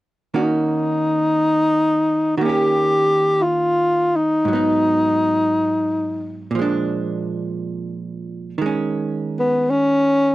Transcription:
0.34 2.36 D#3 soft
0.34 2.40 A#3 soft
0.34 2.41 C#4 soft
0.34 2.34 D#4 medium
0.34 2.41 F#4 soft
2.37 4.45 D#3 soft
2.37 4.47 A#3 soft
2.37 2.45 F#4 medium
2.43 4.49 C#4 soft
2.43 3.40 G4 medium
2.49 4.51 G4 soft
3.41 3.44 E4 soft
3.41 4.18 F4 medium
4.16 6.54 D#4 medium
4.45 6.52 G#2 soft
4.45 6.54 F#3 soft
4.53 6.56 B3 soft
4.53 6.57 D#4 soft
6.51 8.59 A#2 soft
6.55 8.58 F3 soft
6.55 8.60 G#3 soft
6.62 8.65 D4 soft
8.58 10.35 D#3 soft
8.58 10.35 G#3 soft
8.66 10.35 C#4 soft
9.39 9.72 B3 medium
9.70 10.35 C#4 medium

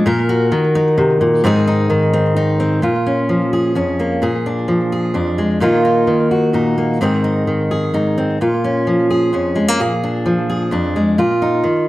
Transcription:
0.06 0.52 A#2 medium
0.06 1.42 A#4 medium
0.29 1.41 F#4 medium
0.52 1.43 D#3 medium
0.75 1.41 D#4 medium
0.98 1.20 C3 medium
1.21 1.44 A#2 medium
1.44 2.80 G#2 medium
1.44 1.89 D#3 medium
1.44 2.12 C4 medium
1.44 1.66 D#4 medium
1.44 2.81 G#4 medium
1.67 2.35 D#4 medium
1.90 2.82 D#3 medium
2.13 2.59 C4 medium
2.36 2.80 D#4 medium
2.60 2.80 C4 medium
2.82 3.75 A#2 medium
2.82 3.53 F4 soft
3.06 3.75 C#4 soft
3.29 4.68 F3 soft
3.53 4.19 G#4 soft
3.75 4.22 F2 soft
3.75 4.19 C#4 soft
4.00 4.26 A#3 soft
4.22 5.15 A#2 medium
4.22 4.91 G#4 soft
4.46 5.14 D4 soft
4.68 5.58 F3 soft
4.92 5.59 G#4 soft
5.14 5.61 F2 soft
5.14 5.58 D4 soft
5.38 5.61 G#3 soft
5.60 6.07 A#2 medium
5.60 6.06 D#3 soft
5.60 6.77 A#3 soft
5.60 5.85 D#4 soft
5.60 6.31 F4 medium
5.85 6.53 D#4 soft
6.07 7.00 D#3 soft
6.31 6.98 F#4 soft
6.53 7.00 A#2 soft
6.53 6.98 D#4 soft
6.78 6.98 A#3 soft
7.01 7.92 G#2 medium
7.01 7.46 D#3 soft
7.01 8.16 C4 soft
7.01 7.23 D#4 soft
7.01 7.70 G#4 medium
7.24 7.93 D#4 soft
7.47 8.40 D#3 soft
7.71 8.37 G#4 soft
7.94 8.37 G#2 soft
7.94 8.37 D#4 soft
8.18 8.37 C4 soft
8.41 9.33 A#2 medium
8.41 9.10 F4 soft
8.64 9.32 C#4 soft
8.87 10.25 F3 soft
9.10 9.77 G#4 soft
9.33 9.79 F2 soft
9.33 9.77 C#4 soft
9.56 9.68 G#3 soft
9.68 9.79 A#3 soft
9.80 10.72 A#2 medium
9.80 10.48 G#4 medium
10.04 10.71 D4 soft
10.26 11.15 F3 soft
10.50 11.16 G#4 soft
10.71 11.18 F2 soft
10.71 11.15 D4 soft
10.96 11.19 G#3 soft
11.18 11.64 A#2 medium
11.18 11.88 F4 medium
11.42 11.88 D#4 medium
11.64 11.88 D#3 medium

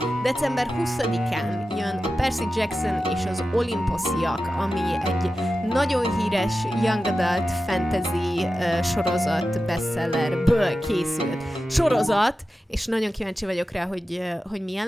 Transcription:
0.01 0.32 B2 soft
0.01 0.36 B2 soft
0.01 0.74 D#4 soft
0.01 0.75 F#4 soft
0.01 0.75 A#4 soft
0.01 0.37 B5 medium
0.35 0.66 C#3 soft
0.35 0.69 C#3 soft
0.35 0.71 A#5 medium
0.69 1.00 B2 soft
0.69 1.03 B2 medium
0.69 1.04 G#5 medium
1.03 1.34 A#2 soft
1.03 1.37 A#2 medium
1.03 1.52 D#4 soft
1.03 1.53 F#4 soft
1.03 1.53 A#4 soft
1.03 1.39 F#5 medium
1.37 1.67 G#2 soft
1.37 1.71 G#2 medium
1.37 1.70 F5 medium
1.71 2.01 F#2 soft
1.71 2.07 F#2 medium
1.71 2.04 F#5 medium
2.04 2.34 D#2 soft
2.04 2.40 D#2 medium
2.04 2.77 D#4 soft
2.04 2.77 F#4 soft
2.04 2.77 A#4 soft
2.04 2.37 G#5 medium
2.38 2.71 F2 soft
2.38 2.69 F2 soft
2.38 2.72 A#5 medium
2.70 3.04 D#2 medium
2.70 3.02 D#2 soft
2.70 3.43 F#5 medium
3.05 3.40 F#2 medium
3.05 3.35 F#2 soft
3.05 3.53 D#4 soft
3.05 3.53 F#4 soft
3.05 3.53 A#4 soft
3.38 3.71 F2 medium
3.38 3.68 F2 soft
3.71 4.04 F#2 soft
3.71 4.01 F#2 soft
3.71 4.05 A#5 medium
4.03 4.37 D#2 medium
4.03 4.35 D#2 medium
4.03 4.29 C#4 soft
4.03 4.53 F#4 soft
4.03 4.53 A#4 soft
4.03 4.37 C6 medium
4.37 4.68 F2 soft
4.37 4.73 F2 medium
4.37 4.70 A#5 medium
4.72 5.01 D#2 soft
4.72 5.04 D#2 medium
4.72 5.06 G#5 medium
5.04 5.37 F2 medium
5.04 5.35 F2 medium
5.04 5.53 C4 soft
5.04 5.54 F#4 soft
5.04 5.54 A#4 soft
5.04 5.36 F#5 medium
5.37 5.70 F#2 medium
5.37 5.68 F#2 soft
5.37 5.69 F5 medium
5.69 6.04 F2 medium
5.69 6.01 F2 soft
5.69 6.05 A5 medium
6.03 6.37 F#2 medium
6.03 6.34 F#2 medium
6.03 6.53 C4 soft
6.03 6.53 F4 soft
6.03 6.53 D#5 soft
6.03 6.36 A#5 medium
6.37 6.67 A2 soft
6.37 6.70 A2 medium
6.37 6.72 A5 medium
6.70 7.03 A#2 medium
6.70 7.01 A#2 medium
6.70 7.03 G#5 medium
7.04 7.37 F#2 medium
7.04 7.34 F#2 soft
7.04 7.53 A#3 soft
7.04 7.53 F4 soft
7.04 7.53 C#5 soft
7.04 7.38 F#5 medium
7.37 7.67 F2 soft
7.37 7.70 F2 medium
7.37 7.73 F5 medium
7.70 8.01 D#2 medium
7.70 8.03 D#2 medium
7.70 8.08 F#5 medium
8.04 8.37 F2 medium
8.04 8.35 F2 medium
8.04 8.54 C4 soft
8.04 8.54 D#4 soft
8.04 8.54 C5 soft
8.04 8.37 G#5 medium
8.37 8.69 F#2 soft
8.37 8.72 F#2 soft
8.37 8.71 F#5 medium
8.72 9.06 F2 medium
8.72 9.04 F2 soft
8.72 9.44 F5 medium
9.07 9.42 F#2 medium
9.07 9.39 F#2 soft
9.07 9.58 A3 soft
9.07 9.58 C4 soft
9.07 9.59 C5 soft
9.41 9.74 A2 soft
9.41 9.77 A2 soft
9.41 9.80 C5 medium
9.77 10.10 A#2 soft
9.77 10.13 A#2 soft
9.77 11.55 A#4 medium
10.13 10.45 C3 soft
10.13 10.48 C3 soft
10.13 10.90 A#3 soft
10.13 10.90 C#4 soft
10.13 10.90 A#4 soft
10.48 10.80 C#3 soft
10.48 10.84 C#3 soft
10.84 11.16 D#3 soft
10.84 11.21 D#3 soft
11.20 11.57 C#3 medium
11.20 11.52 C#3 soft
11.20 11.70 A#3 soft
11.20 11.71 C#4 soft
11.20 11.71 A#4 soft
11.55 11.89 C3 soft
11.55 11.86 C3 soft
11.89 12.22 D#3 medium
11.89 12.22 D#3 soft
11.89 12.06 F#5 medium
12.07 12.13 A#5 medium

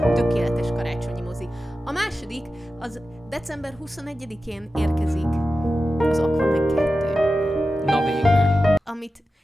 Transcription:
0.03 4.77 A#1 medium
0.03 4.77 A#3 soft
0.03 4.77 F4 soft
0.03 4.77 A#4 soft
0.03 3.28 D5 medium
4.75 8.22 D#2 medium
5.24 5.88 A#2 soft
5.64 6.27 A#3 soft
6.00 6.66 D#4 soft
6.00 6.41 A#4 medium
6.39 7.04 G4 soft
6.39 6.80 C5 medium
6.78 7.41 D#4 soft
6.78 7.18 D5 medium
7.16 7.77 G4 soft
7.16 7.90 D#5 medium
7.55 8.14 D#4 soft
7.88 8.29 A#3 soft
7.88 8.28 G5 medium
8.23 8.77 G1 medium
8.23 8.66 F5 loud
8.64 8.77 G2 soft
8.64 8.77 D#5 medium

